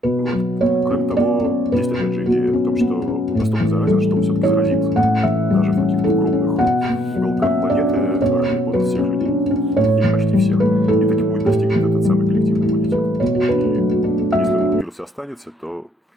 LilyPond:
<<
  \new Staff \with { instrumentName = "Felt piano" } { \time 3/4 \key b \minor \tempo 4 = 110 b'4 cis''4 d''4 | b'4 fis'2 | r4 a'4 cis''4 | fis''8 e''4. a'4 |
fis''4. e''8 d''4 | cis''4 b'4. r8 | cis''4. b'8 a'4 | g'2 r8 b'8 |
cis''8 b'4. e''4 | }
  \new Staff \with { instrumentName = "Felt piano" } { \time 3/4 \key b \minor b,8 fis8 b8 cis'8 b8 cis'8 | b,8 fis8 b8 cis'8 b8 cis'8 | a,8 e8 g8 cis'8 e'8 cis'8 | a,8 e8 g8 cis'8 e'8 cis'8 |
b,8 b8 fis8 cis'8 d'8 cis'8 | b,8 b8 fis8 cis'8 d'8 cis'8 | a,8 e8 g8 a8 e'8 a8 | a,8 e8 g8 a8 e'8 a8 |
b,16 fis'16 d'16 a16 fis16 fis'16 d'16 a16 fis16 fis'16 d'16 a16 | }
>>